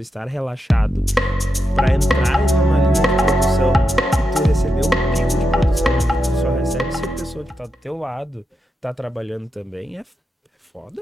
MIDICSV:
0, 0, Header, 1, 4, 480
1, 0, Start_track
1, 0, Key_signature, 3, "minor"
1, 0, Tempo, 468750
1, 720, Time_signature, 4, 2, 24, 8
1, 10808, End_track
2, 0, Start_track
2, 0, Title_t, "Ambient pad"
2, 0, Program_c, 0, 92
2, 717, Note_on_c, 0, 81, 79
2, 720, Note_on_c, 0, 66, 76
2, 720, Note_on_c, 0, 76, 69
2, 721, Note_on_c, 0, 73, 68
2, 4520, Note_off_c, 0, 81, 0
2, 4522, Note_off_c, 0, 66, 0
2, 4522, Note_off_c, 0, 73, 0
2, 4522, Note_off_c, 0, 76, 0
2, 4561, Note_on_c, 0, 74, 70
2, 4561, Note_on_c, 0, 80, 86
2, 4562, Note_on_c, 0, 64, 78
2, 4562, Note_on_c, 0, 71, 71
2, 8362, Note_off_c, 0, 74, 0
2, 8362, Note_off_c, 0, 80, 0
2, 8363, Note_off_c, 0, 64, 0
2, 8363, Note_off_c, 0, 71, 0
2, 10808, End_track
3, 0, Start_track
3, 0, Title_t, "Detuned saw bass"
3, 0, Program_c, 1, 39
3, 719, Note_on_c, 1, 30, 92
3, 1908, Note_off_c, 1, 30, 0
3, 1917, Note_on_c, 1, 30, 96
3, 2143, Note_off_c, 1, 30, 0
3, 2158, Note_on_c, 1, 37, 96
3, 3007, Note_off_c, 1, 37, 0
3, 3024, Note_on_c, 1, 30, 100
3, 4067, Note_off_c, 1, 30, 0
3, 4557, Note_on_c, 1, 28, 95
3, 5747, Note_off_c, 1, 28, 0
3, 5760, Note_on_c, 1, 28, 99
3, 5985, Note_off_c, 1, 28, 0
3, 6001, Note_on_c, 1, 35, 101
3, 6849, Note_off_c, 1, 35, 0
3, 6868, Note_on_c, 1, 28, 98
3, 7822, Note_off_c, 1, 28, 0
3, 7829, Note_on_c, 1, 35, 104
3, 8149, Note_off_c, 1, 35, 0
3, 8164, Note_on_c, 1, 26, 90
3, 8387, Note_off_c, 1, 26, 0
3, 10808, End_track
4, 0, Start_track
4, 0, Title_t, "Drums"
4, 718, Note_on_c, 9, 36, 103
4, 820, Note_off_c, 9, 36, 0
4, 1107, Note_on_c, 9, 82, 55
4, 1199, Note_on_c, 9, 37, 97
4, 1210, Note_off_c, 9, 82, 0
4, 1302, Note_off_c, 9, 37, 0
4, 1440, Note_on_c, 9, 82, 32
4, 1543, Note_off_c, 9, 82, 0
4, 1589, Note_on_c, 9, 82, 54
4, 1691, Note_off_c, 9, 82, 0
4, 1828, Note_on_c, 9, 77, 55
4, 1918, Note_on_c, 9, 36, 97
4, 1931, Note_off_c, 9, 77, 0
4, 2021, Note_off_c, 9, 36, 0
4, 2065, Note_on_c, 9, 82, 53
4, 2158, Note_on_c, 9, 37, 99
4, 2168, Note_off_c, 9, 82, 0
4, 2260, Note_off_c, 9, 37, 0
4, 2305, Note_on_c, 9, 36, 56
4, 2309, Note_on_c, 9, 82, 47
4, 2399, Note_on_c, 9, 77, 64
4, 2407, Note_off_c, 9, 36, 0
4, 2411, Note_off_c, 9, 82, 0
4, 2502, Note_off_c, 9, 77, 0
4, 2544, Note_on_c, 9, 82, 57
4, 2646, Note_off_c, 9, 82, 0
4, 3023, Note_on_c, 9, 82, 53
4, 3115, Note_on_c, 9, 37, 102
4, 3126, Note_off_c, 9, 82, 0
4, 3218, Note_off_c, 9, 37, 0
4, 3263, Note_on_c, 9, 77, 56
4, 3263, Note_on_c, 9, 82, 29
4, 3359, Note_off_c, 9, 82, 0
4, 3359, Note_on_c, 9, 37, 62
4, 3359, Note_on_c, 9, 82, 31
4, 3366, Note_off_c, 9, 77, 0
4, 3462, Note_off_c, 9, 37, 0
4, 3462, Note_off_c, 9, 82, 0
4, 3505, Note_on_c, 9, 82, 57
4, 3607, Note_off_c, 9, 82, 0
4, 3838, Note_on_c, 9, 36, 101
4, 3839, Note_on_c, 9, 77, 62
4, 3941, Note_off_c, 9, 36, 0
4, 3941, Note_off_c, 9, 77, 0
4, 3985, Note_on_c, 9, 82, 55
4, 4077, Note_on_c, 9, 37, 107
4, 4087, Note_off_c, 9, 82, 0
4, 4180, Note_off_c, 9, 37, 0
4, 4225, Note_on_c, 9, 36, 106
4, 4226, Note_on_c, 9, 77, 52
4, 4226, Note_on_c, 9, 82, 47
4, 4327, Note_off_c, 9, 36, 0
4, 4328, Note_off_c, 9, 77, 0
4, 4328, Note_off_c, 9, 82, 0
4, 4467, Note_on_c, 9, 77, 37
4, 4467, Note_on_c, 9, 82, 57
4, 4559, Note_on_c, 9, 36, 120
4, 4569, Note_off_c, 9, 77, 0
4, 4569, Note_off_c, 9, 82, 0
4, 4661, Note_off_c, 9, 36, 0
4, 4947, Note_on_c, 9, 82, 54
4, 5039, Note_on_c, 9, 37, 110
4, 5050, Note_off_c, 9, 82, 0
4, 5142, Note_off_c, 9, 37, 0
4, 5279, Note_on_c, 9, 82, 31
4, 5382, Note_off_c, 9, 82, 0
4, 5429, Note_on_c, 9, 82, 56
4, 5531, Note_off_c, 9, 82, 0
4, 5669, Note_on_c, 9, 77, 52
4, 5759, Note_on_c, 9, 36, 112
4, 5771, Note_off_c, 9, 77, 0
4, 5862, Note_off_c, 9, 36, 0
4, 5909, Note_on_c, 9, 82, 55
4, 6001, Note_on_c, 9, 37, 104
4, 6011, Note_off_c, 9, 82, 0
4, 6103, Note_off_c, 9, 37, 0
4, 6146, Note_on_c, 9, 36, 61
4, 6149, Note_on_c, 9, 82, 45
4, 6242, Note_on_c, 9, 77, 60
4, 6249, Note_off_c, 9, 36, 0
4, 6252, Note_off_c, 9, 82, 0
4, 6344, Note_off_c, 9, 77, 0
4, 6390, Note_on_c, 9, 82, 56
4, 6493, Note_off_c, 9, 82, 0
4, 6870, Note_on_c, 9, 82, 50
4, 6962, Note_on_c, 9, 37, 107
4, 6972, Note_off_c, 9, 82, 0
4, 7064, Note_off_c, 9, 37, 0
4, 7110, Note_on_c, 9, 77, 53
4, 7110, Note_on_c, 9, 82, 28
4, 7202, Note_off_c, 9, 82, 0
4, 7202, Note_on_c, 9, 37, 64
4, 7202, Note_on_c, 9, 82, 30
4, 7213, Note_off_c, 9, 77, 0
4, 7305, Note_off_c, 9, 37, 0
4, 7305, Note_off_c, 9, 82, 0
4, 7350, Note_on_c, 9, 82, 53
4, 7452, Note_off_c, 9, 82, 0
4, 7681, Note_on_c, 9, 36, 109
4, 7681, Note_on_c, 9, 77, 61
4, 7784, Note_off_c, 9, 36, 0
4, 7784, Note_off_c, 9, 77, 0
4, 7830, Note_on_c, 9, 82, 52
4, 7921, Note_on_c, 9, 37, 104
4, 7932, Note_off_c, 9, 82, 0
4, 8024, Note_off_c, 9, 37, 0
4, 8068, Note_on_c, 9, 36, 106
4, 8068, Note_on_c, 9, 77, 51
4, 8068, Note_on_c, 9, 82, 43
4, 8170, Note_off_c, 9, 77, 0
4, 8170, Note_off_c, 9, 82, 0
4, 8171, Note_off_c, 9, 36, 0
4, 8309, Note_on_c, 9, 77, 33
4, 8309, Note_on_c, 9, 82, 54
4, 8411, Note_off_c, 9, 77, 0
4, 8411, Note_off_c, 9, 82, 0
4, 10808, End_track
0, 0, End_of_file